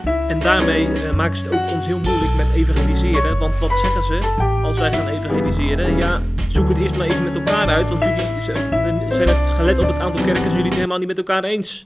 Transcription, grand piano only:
X:1
M:4/4
L:1/8
Q:"Swing" 1/4=110
K:D
V:1 name="Grand piano"
[Ee] [_E_e] [Cc]3 [Ff]2 [Aa]- | [Aa]3 [cc']2 [Bb]2 [Aa] | [Gg] [Ff] [Ee]4 z2 | z2 [Cc] [Dd]2 [Ee]2 [Cc] |
[Ee] [=C=c] [Dd] [Cc] [Dd]2 [Ff]2 |]
V:2 name="Grand piano" clef=bass
z2 [E,G,B,_E] z4 z | z2 [D,F,A,C] z4 z | z3 [C,E,G,B,] z [C,E,G,C] z2 | [D,E,F,A,]4- [D,E,F,A,] z3 |
z4 z [=C,E,F,B,]3 |]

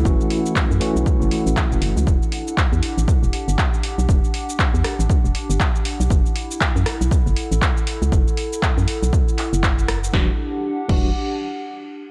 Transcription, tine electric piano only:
X:1
M:4/4
L:1/8
Q:"Swing 16ths" 1/4=119
K:Edor
V:1 name="Tine electric piano"
[E,A,CF]3 [E,A,CF]4- [E,A,CF] | z8 | z8 | z8 |
z8 | [E,G,DF] z2 [E,G,DF] z4 |]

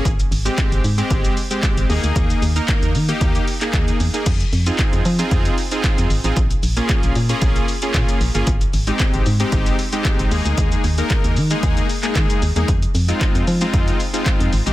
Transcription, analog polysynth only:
X:1
M:4/4
L:1/16
Q:1/4=114
K:Fm
V:1 name="Analog polysynth"
z3 [A,CG]3 z [A,CG]3 z [A,CG]3 [B,EA]2- | [B,EA]2 z [B,EB]3 z [B,EG]3 z [B,EA]3 z [B,EA] | z3 [CEFA]3 z [CEFA]3 z [CEFA]3 z [CEFA] | z3 [B,DFA]3 z [B,DFA]3 z [B,DFA]3 z [B,DFA] |
z3 [A,CEG]3 z [A,CEG]3 z [A,CEG]3 [A,B,EA]2- | [A,B,EA]2 z [A,B,EB]3 z [A,B,EA]3 z [A,B,EA]3 z [A,B,EA] | z3 [A,CEF]3 z [A,CEF]3 z [A,CEF]3 z [A,CEG] |]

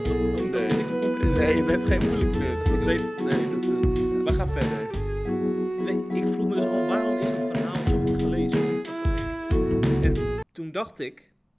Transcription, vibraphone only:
X:1
M:4/4
L:1/16
Q:"Swing 16ths" 1/4=92
K:F#m
V:1 name="Vibraphone"
[F,B,EA]2 z [F,B,EA] z [F,B,EB]3 [F,B,EG]6 z2 | [F,B,EG]2 z [F,B,EG] z [F,B,E^EF]4- [F,B,=E^EF] z6 | [F,B,EG]2 z [F,B,EG] z [F,B,EG]3 [B,Ace]6 z2 | [F,B,EG]4- [F,B,EG] z4 z [F,B,EA]4 z2 |]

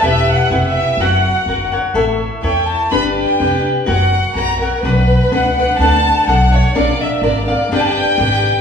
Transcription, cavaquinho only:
X:1
M:2/4
L:1/8
Q:1/4=125
K:Bm
V:1 name="Cavaquinho"
[EGBe]2 [EGBe]2 | [F^Acf]2 [FAcf] [Acf] | [EAce]2 [EAce]2 | [DGBd]2 [DGBd]2 |
[F^Acf]2 [FAcf] [Acf] | [DBdf]2 [DBdf] [Bdf] | [K:D] [DAdf]2 [DAdf]2 | [D_Bd=f]2 [DBdf] [Bdf] |
[DGBd]2 [DGBd]2 |]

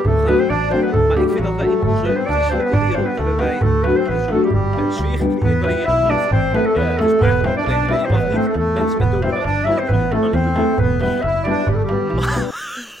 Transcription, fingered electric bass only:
X:1
M:2/4
L:1/8
Q:1/4=134
K:G
V:1 name="Fingered electric bass" clef=bass
D,,2 A,,,2 | D,,2 A,,,2 | G,,,2 D,,2 | G,,,2 D,,2 |
D,,2 A,,,2 | G,,,2 D,,2 | E,,2 B,,,2 | A,,,2 E,,2 |
E,,,2 B,,,2 | A,,,2 E,,2 | E,,,2 G,,,2 | A,,,2 E,,2 |
E,,,2 F,,,2 | G,,,2 B,,,2 |]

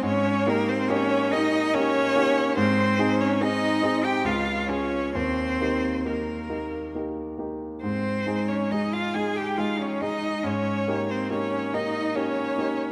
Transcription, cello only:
X:1
M:3/4
L:1/16
Q:1/4=70
K:Ebmix
V:1 name="Cello"
D2 B, C D2 E2 D4 | C3 D E3 G F2 D2 | C4 B,4 z4 | C3 D E F A G F D E2 |
D3 C D2 E2 D4 |]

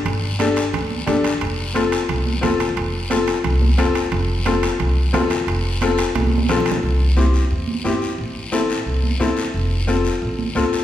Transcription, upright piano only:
X:1
M:4/4
L:1/8
Q:1/4=177
K:Flyd
V:1 name="Upright piano"
z2 [DGA] z3 [DGA] z | z2 [CFA] z3 [CFA] z | z2 [CFA] z3 [CFA] z | z2 [CFA] z3 [CFA] z |
z2 [CFA] z3 [CFA] z | z2 [CEG] z3 [CEG] z | z2 [CEA] z3 [CEA] z | z2 [CFA] z3 [CFA] z |]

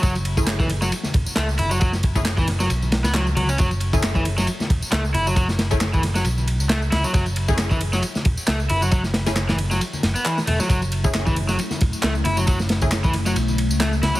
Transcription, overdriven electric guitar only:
X:1
M:4/4
L:1/16
Q:"Swing 16ths" 1/4=135
K:F#m
V:1 name="Overdriven electric guitar" clef=bass
F, z4 E, z F, z4 A, z E F, | F, z4 E, z F, z3 B, F, z F, C | F, z4 E, z F, z4 A, z E F, | F, z4 E, z F, z4 A, z E F, |
F, z4 E, z F, z4 A, z E F, | F, z4 E, z F, z3 B, E, z A, F, | F, z4 E, z F, z4 A, z E F, | F, z4 E, z F, z4 A, z E F, |]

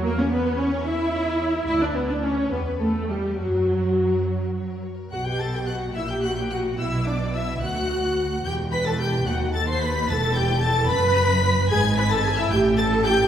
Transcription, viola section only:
X:1
M:6/8
L:1/16
Q:3/8=73
K:Bm
V:1 name="Viola section"
^A, C B,2 C2 E6 | E D B, D C2 B,2 A,2 G,2 | F,8- F,2 z2 | F G A G F2 E G F G F2 |
E2 D2 E2 F6 | G2 B A G2 F2 A =c B2 | A2 G2 A2 B6 | ^G2 B A G E =G2 A2 G2 |]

